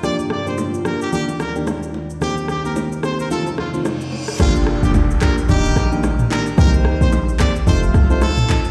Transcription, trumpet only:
X:1
M:4/4
L:1/16
Q:"Swing 16ths" 1/4=110
K:Gm
V:1 name="Trumpet"
d z d c z2 B G G z B z4 z | G z G B z2 c B A z F z4 z | F z2 G z2 B z G3 z3 B z | B z2 c z2 d z c z2 c A3 z |]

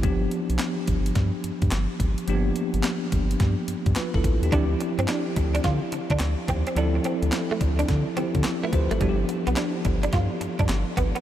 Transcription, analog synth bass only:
X:1
M:4/4
L:1/16
Q:"Swing 16ths" 1/4=107
K:Gmix
V:1 name="Analog synth bass" clef=bass
G,,,2 z B,,, z2 G,,,2 G,, z G,, G,, G,,, z ^G,,, z | G,,,2 z G,,, z2 G,,,2 G,, z G,, G,, z G,,, A,,, _E,, | D,,2 z G,, z2 D,,2 D, z D, D, D,, z _E,, z | D,,2 z D,, z2 D,,2 D, z D, D, z2 D,, ^G,,, |
G,,,2 z B,,, z2 G,,,2 G,, z G,, G,, G,,, z ^G,,, z |]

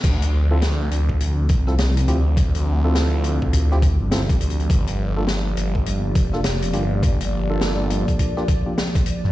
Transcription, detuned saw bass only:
X:1
M:4/4
L:1/16
Q:"Swing 16ths" 1/4=103
K:Dm
V:1 name="Detuned saw bass" clef=bass
D,,2 D,,4 D,,4 C,,4 D,,2- | D,, D,,6 D,,4 G,,,3 D,,2 | G,,,2 G,,,4 G,,,4 F,,,4 G,,,2- | G,,, G,,,6 z8 G,, |]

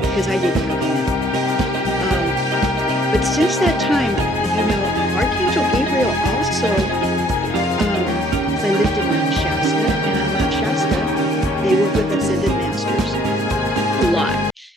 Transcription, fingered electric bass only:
X:1
M:4/4
L:1/16
Q:"Swing 16ths" 1/4=116
K:Cphr
V:1 name="Fingered electric bass" clef=bass
C,, C,, C,2 C,,2 C,2 C,,2 C,2 C,2 =B,,,2 | C,, C,, C,2 C,,2 C,2 C,,2 C,2 C,2 =E,,,2 | F,,, F,,, F,,2 F,,,2 F,,2 F,,,2 F,,2 F,,2 =E,,,2 | F,,, F,,, F,,2 F,,,2 F,,2 F,,,2 F,,2 F,,2 E,,2- |
E,, E,, E,2 E,,2 E,2 E,,2 E,2 E,2 =D,,2 | E,, E,, E,2 E,,2 E,2 E,,2 E,2 E,2 G,,,2 | A,,, A,,, A,,2 A,,,2 A,,2 A,,,2 A,,2 A,,2 G,,,2 |]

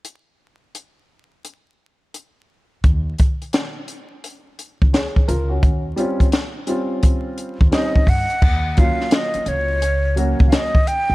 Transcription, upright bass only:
X:1
M:4/4
L:1/16
Q:"Swing 16ths" 1/4=86
K:Ebdor
V:1 name="Upright bass" clef=bass
z16 | E,,2 z8 z D,, z2 D,,2 | E,,2 z8 z E,, z2 =G,, z | E,,3 z3 D,,4- D,, D,, z3 D,, |]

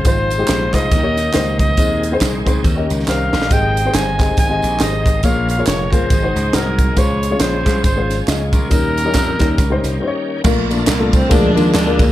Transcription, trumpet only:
X:1
M:4/4
L:1/8
Q:"Swing" 1/4=139
K:Ab
V:1 name="Trumpet"
c3 e4 e- | e2 z4 f2 | g2 a2 a2 e2 | f f d c3 B2 |
d2 c2 c2 z B- | B6 z2 | [K:Bb] z8 |]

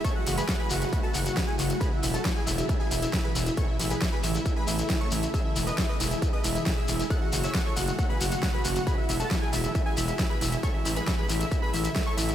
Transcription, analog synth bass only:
X:1
M:4/4
L:1/8
Q:1/4=136
K:E
V:1 name="Analog synth bass" clef=bass
z F,,, z F,,, z F,,, z F,,, | z E,,, z E,,, z E,,, z E,,, | z A,,, z A,,, z A,,, z A,,, | z E,,, z E,,, z E,,, z E,,, |
z F,,, z F,,, z F,,, z F,,, | z E,,, z E,,, z E,,, z E,,, | z A,,, z A,,, z A,,, z A,,, |]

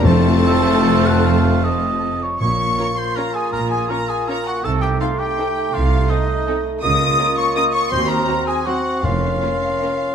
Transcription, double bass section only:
X:1
M:3/4
L:1/8
Q:1/4=160
K:Bbm
V:1 name="Double bass section" clef=bass
F,,,6- | F,,,4- F,,, z | B,,,2 z4 | B,,,2 z4 |
C,,2 z4 | C,,2 z4 | D,,2 z4 | E,,2 z4 |
F,,,2 z4 |]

